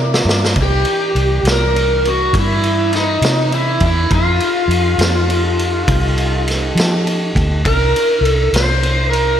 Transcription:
0.00 0.23 C3 loud
0.00 0.53 E4 medium
0.00 0.54 A#4 medium
0.00 0.53 D5 medium
0.14 snare loud
0.25 0.54 G2 loud
0.25 snare loud
0.44 snare loud
0.56 0.84 C2 loud
0.56 0.86 D#4 medium
0.56 0.87 F4 medium
0.56 0.86 B4 medium
0.56 kick loud
0.56 ride medium
0.62 1.51 G4 medium
0.85 4.07 E3 medium
0.85 4.07 A#4 medium
0.85 4.07 D5 medium
0.85 ride medium
1.15 1.43 C2 medium
1.15 ride medium
1.43 2.29 C2 medium
1.43 ride medium
1.47 2.08 A#4 loud
1.47 snare loud
1.76 ride medium
2.05 2.34 F#4 medium
2.05 ride medium
2.33 3.18 G2 medium
2.33 kick loud
2.33 ride medium
2.39 2.95 E4 medium
2.63 ride medium
2.93 3.54 D#4 medium
2.93 snare soft
2.93 ride medium
3.22 3.77 C3 medium
3.22 snare loud
3.22 ride medium
3.52 3.84 E4 medium
3.52 ride medium
3.80 4.08 E2 medium
3.80 kick medium
3.80 ride medium
3.86 4.14 E4 medium
4.10 4.38 F2 loud
4.10 4.41 E4 medium
4.10 4.41 G#4 medium
4.10 4.41 A#4 medium
4.10 kick loud
4.10 ride medium
4.14 6.45 F4 medium
4.40 7.62 D#4 medium
4.40 7.63 G4 medium
4.40 7.63 A4 medium
4.40 ride medium
4.68 4.96 F2 medium
4.68 ride medium
4.98 5.83 F2 medium
4.98 snare loud
4.98 ride medium
5.30 ride medium
5.59 ride medium
5.88 6.72 C2 loud
5.88 kick loud
5.88 ride medium
6.18 ride medium
6.48 snare soft
6.48 ride medium
6.75 7.31 F3 medium
6.75 ride medium
6.80 snare loud
7.07 ride medium
7.35 7.63 D2 loud
7.35 kick medium
7.35 ride medium
7.65 7.92 C2 loud
7.65 9.39 D4 medium
7.65 9.39 E4 medium
7.65 9.39 A#4 medium
7.65 8.23 A#4 loud
7.65 kick loud
7.65 ride medium
7.96 ride medium
8.21 8.49 C2 medium
8.21 8.50 A4 loud
8.25 ride medium
8.53 9.38 C2 medium
8.53 9.09 C5 medium
8.53 snare loud
8.53 ride medium
8.83 ride medium
9.10 9.39 A#4 medium
9.10 ride medium

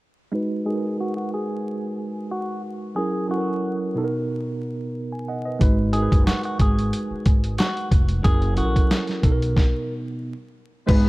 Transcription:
0.32 0.60 G#3 medium
0.32 0.61 D#4 medium
0.32 0.61 F#4 medium
0.32 0.62 B4 loud
0.65 1.75 G#3 medium
0.65 1.76 D#4 medium
0.65 1.76 F#4 medium
0.65 0.96 G#4 medium
0.65 0.75 A#4 medium
0.75 1.80 B4 medium
1.01 1.16 F#4 medium
1.17 1.31 F#4 medium
1.34 2.28 G#4 medium
2.31 2.61 F#4 medium
2.95 3.24 F#3 medium
2.95 3.24 C#4 medium
2.95 3.25 E4 medium
2.95 3.26 G#4 loud
2.95 3.25 A#4 medium
3.28 3.95 F#3 medium
3.28 3.96 C#4 medium
3.28 3.96 E4 medium
3.28 3.78 F#4 medium
3.28 3.38 A4 medium
3.38 4.00 A#4 medium
3.95 5.05 B2 medium
3.95 5.05 B3 medium
3.95 5.06 D#4 medium
3.95 4.04 A4 medium
4.04 4.66 A#4 loud
5.12 5.27 G#5 medium
5.28 5.44 D#5 medium
5.28 5.45 F#5 medium
5.45 5.61 B4 medium
5.45 5.77 D#5 medium
5.59 6.08 G#1 loud
5.59 5.88 G#3 medium
5.59 5.88 D#4 medium
5.59 5.89 F#4 medium
5.59 5.89 B4 loud
5.59 kick loud
5.59 closed hi-hat medium
5.93 7.03 G#3 medium
5.93 7.03 D#4 medium
5.93 7.04 F#4 medium
5.93 6.23 G#4 medium
5.93 6.02 A#4 medium
5.93 closed hi-hat medium
6.03 7.08 B4 medium
6.12 6.26 F#1 medium
6.12 kick medium
6.12 closed hi-hat medium
6.27 6.43 F#4 medium
6.27 snare loud
6.27 closed hi-hat medium
6.43 6.59 F#4 medium
6.43 closed hi-hat soft
6.59 6.90 G#1 medium
6.59 7.56 G#4 medium
6.59 kick medium
6.59 closed hi-hat medium
6.79 closed hi-hat medium
6.93 closed hi-hat medium
7.11 muted upright bass stroke soft
7.26 7.56 G#1 medium
7.26 kick medium
7.26 closed hi-hat medium
7.44 closed hi-hat medium
7.58 7.88 F#4 medium
7.58 snare loud
7.58 closed hi-hat loud
7.77 closed hi-hat soft
7.92 8.22 F1 medium
7.92 kick medium
7.92 closed hi-hat medium
8.09 closed hi-hat medium
8.22 8.55 F#1 loud
8.22 8.51 F#3 medium
8.22 8.52 C#4 medium
8.22 8.52 E4 medium
8.22 8.54 G#4 loud
8.22 8.53 A#4 medium
8.22 kick loud
8.22 closed hi-hat medium
8.42 closed hi-hat soft
8.55 8.74 A#1 medium
8.55 9.22 F#3 medium
8.55 9.23 C#4 medium
8.55 9.24 E4 medium
8.55 9.05 F#4 medium
8.55 8.65 A4 medium
8.55 closed hi-hat medium
8.65 9.27 A#4 medium
8.76 kick medium
8.76 closed hi-hat medium
8.91 snare loud
8.91 closed hi-hat medium
9.07 snare soft
9.07 closed hi-hat soft
9.22 9.53 B1 loud
9.22 10.32 B2 loud
9.22 10.33 B3 medium
9.22 10.33 D#4 medium
9.22 9.31 A4 medium
9.22 kick medium
9.22 closed hi-hat medium
9.32 9.94 A#4 loud
9.42 closed hi-hat medium
9.57 kick loud
9.57 snare medium
10.87 11.08 G#1 loud
10.87 11.08 G#3 medium
10.87 11.08 B3 medium
10.87 11.08 D#4 medium
10.87 11.08 F#4 medium
10.87 11.08 G#4 medium
10.87 11.08 B4 loud
10.87 kick loud
10.87 crash medium

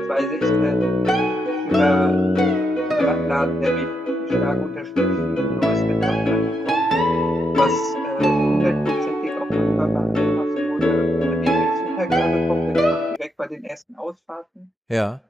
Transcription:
0.00 0.17 C#4 medium
0.00 0.17 F#4 medium
0.00 0.17 A#4 medium
0.00 0.15 C#5 medium
0.17 0.41 C#4 medium
0.17 0.41 F#4 medium
0.17 0.40 C#5 medium
0.41 1.26 B1 medium
0.41 0.82 D#4 medium
0.41 0.81 F#4 medium
0.41 0.80 A4 medium
0.41 0.80 B4 medium
0.81 1.05 D#4 soft
0.81 1.05 F#4 soft
0.81 1.04 B4 medium
1.05 1.47 D#4 medium
1.05 1.46 F#4 medium
1.05 1.45 A4 medium
1.05 1.44 B4 medium
1.05 1.58 G#5 medium
1.46 1.69 D#4 soft
1.46 1.70 F#4 soft
1.46 1.69 B4 medium
1.58 1.74 F#5 medium
1.70 2.56 F#2 medium
1.70 2.34 D#4 medium
1.70 2.35 F#4 medium
1.70 2.34 A4 medium
1.70 2.36 B4 medium
1.74 2.40 F#5 loud
2.35 2.76 D#4 medium
2.35 2.76 F#4 medium
2.35 2.76 A4 medium
2.35 2.75 B4 medium
2.35 2.90 D#5 medium
2.76 2.99 D#4 soft
2.76 3.00 F#4 soft
2.76 2.99 B4 soft
2.90 5.33 C#5 medium
2.99 3.86 E2 medium
2.99 3.40 C#4 medium
2.99 3.40 E4 medium
2.99 3.40 G#4 medium
2.99 3.38 B4 medium
3.39 3.65 C#4 soft
3.39 3.65 E4 soft
3.39 3.65 B4 soft
3.64 4.06 C#4 medium
3.64 4.06 E4 medium
3.64 4.06 G#4 medium
3.64 4.05 B4 medium
4.06 4.29 C#4 soft
4.06 4.30 E4 soft
4.06 4.31 B4 medium
4.30 4.60 B1 medium
4.30 4.96 C#4 medium
4.30 4.97 E4 medium
4.30 4.95 G#4 medium
4.30 4.96 B4 medium
4.96 5.14 F#2 medium
4.96 5.36 C#4 medium
4.96 5.36 E4 medium
4.96 5.36 G#4 medium
4.96 5.35 B4 medium
5.17 5.35 E2 medium
5.36 5.48 C#2 medium
5.36 5.60 C#4 soft
5.36 5.61 E4 medium
5.36 5.61 B4 medium
5.50 5.60 B1 medium
5.61 6.46 A1 medium
5.61 6.01 C#4 medium
5.61 6.01 E4 medium
5.61 6.01 A4 medium
5.61 6.00 C#5 medium
5.61 6.03 E5 medium
6.01 6.25 C#4 soft
6.01 6.25 E4 soft
6.01 6.26 C#5 soft
6.01 6.68 G#5 medium
6.25 6.66 C#4 medium
6.25 6.65 E4 medium
6.25 6.66 A4 medium
6.25 6.64 C#5 medium
6.65 6.89 C#4 soft
6.65 6.90 E4 soft
6.65 6.90 C#5 soft
6.65 6.91 A5 medium
6.90 7.75 E2 medium
6.90 7.56 C#4 medium
6.90 7.54 E4 medium
6.90 7.54 A4 medium
6.90 7.56 C#5 medium
6.90 7.58 B5 loud
7.55 7.96 C#4 medium
7.55 7.95 E4 medium
7.55 7.95 A4 medium
7.55 7.94 C#5 medium
7.55 8.23 A5 medium
7.95 8.20 C#4 soft
7.95 8.20 E4 soft
7.95 8.20 C#5 soft
8.20 8.91 D2 medium
8.20 8.60 D4 medium
8.20 8.59 F#4 medium
8.20 8.60 A4 medium
8.20 8.59 C#5 medium
8.20 8.89 G#5 medium
8.60 8.84 D4 soft
8.60 8.85 F#4 soft
8.60 8.85 C#5 soft
8.85 9.25 D4 medium
8.85 9.26 F#4 medium
8.85 9.25 A4 medium
8.85 9.25 C#5 medium
8.85 10.53 F#5 medium
9.27 9.51 D4 soft
9.27 9.51 F#4 soft
9.27 9.51 C#5 medium
9.50 10.34 A1 medium
9.50 10.15 D4 medium
9.50 10.15 F#4 medium
9.50 10.14 A4 medium
9.50 10.15 C#5 medium
10.15 10.56 D4 medium
10.15 10.56 F#4 medium
10.15 10.55 A4 medium
10.15 10.55 C#5 medium
10.56 10.81 D4 soft
10.56 10.81 F#4 medium
10.56 10.80 C#5 medium
10.79 11.64 E2 medium
10.79 11.21 C#4 medium
10.79 11.21 E4 medium
10.79 11.20 A4 medium
10.79 11.20 C#5 medium
11.21 11.45 C#4 medium
11.21 11.46 E4 medium
11.21 11.45 C#5 medium
11.46 11.86 C#4 medium
11.46 11.86 E4 medium
11.46 11.86 A4 medium
11.46 11.85 C#5 medium
11.46 12.11 A5 medium
11.86 12.11 C#4 soft
11.86 12.10 E4 soft
11.86 12.10 C#5 soft
12.09 12.94 E2 loud
12.09 12.75 E4 medium
12.09 12.74 G#4 medium
12.09 12.73 B4 medium
12.09 12.75 E5 medium
12.09 12.71 G#5 medium
12.75 13.15 E4 medium
12.75 13.15 G#4 medium
12.75 13.15 B4 medium
12.75 13.14 E5 medium
12.75 13.16 E5 medium

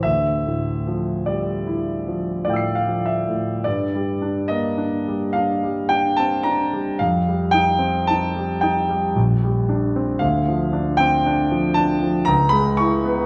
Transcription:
0.03 3.62 D2 soft
0.03 1.27 E5 medium
0.46 1.12 A2 soft
0.87 1.52 F3 soft
1.26 1.92 G3 soft
1.26 2.43 D5 soft
1.67 2.31 E4 soft
2.08 2.71 F3 soft
2.45 3.11 A2 soft
2.45 2.76 D5 medium
2.45 2.74 F5 soft
2.50 3.63 G5 soft
2.50 3.65 E6 soft
2.56 3.66 C7 soft
2.75 3.06 F5 medium
2.88 3.51 F3 soft
3.06 3.65 E5 soft
3.29 3.66 A2 soft
3.64 6.96 G2 soft
3.64 4.49 D5 medium
3.95 4.39 G3 soft
4.22 4.67 D4 soft
4.48 4.96 A#3 soft
4.48 5.34 D#5 medium
4.78 5.24 D4 soft
5.08 5.53 G3 soft
5.33 5.80 D4 soft
5.33 5.90 F5 medium
5.63 6.08 G3 soft
5.89 6.35 D4 soft
5.89 6.18 G5 medium
6.17 6.46 C4 soft
6.17 6.45 A5 medium
6.43 6.89 D4 soft
6.43 6.99 A#5 medium
6.73 7.00 G3 soft
6.99 9.12 F2 soft
6.99 7.54 F5 medium
7.28 7.71 G3 soft
7.51 7.98 D#4 soft
7.51 8.07 G5 medium
7.79 8.24 C4 soft
8.07 8.53 D#4 soft
8.07 8.62 A5 medium
8.36 8.79 G3 soft
8.61 9.06 D#4 soft
8.61 9.15 G5 medium
8.89 9.16 G3 soft
9.15 10.18 A#1 soft
9.44 9.85 G3 soft
9.69 10.11 D4 soft
9.96 10.21 C4 soft
10.19 12.23 D2 soft
10.19 10.99 F5 medium
10.48 10.90 F3 soft
10.73 11.15 D4 soft
10.97 11.41 C4 soft
10.97 11.75 G5 medium
11.26 11.67 D4 soft
11.51 11.92 F3 soft
11.74 12.17 D4 soft
11.74 12.26 A5 medium
12.03 12.28 F3 soft
12.25 13.25 C#2 soft
12.25 12.52 A#5 medium
12.49 12.94 G#3 soft
12.49 12.77 B5 medium
12.77 13.21 E4 soft
12.77 13.25 C#6 medium
13.04 13.25 B3 soft

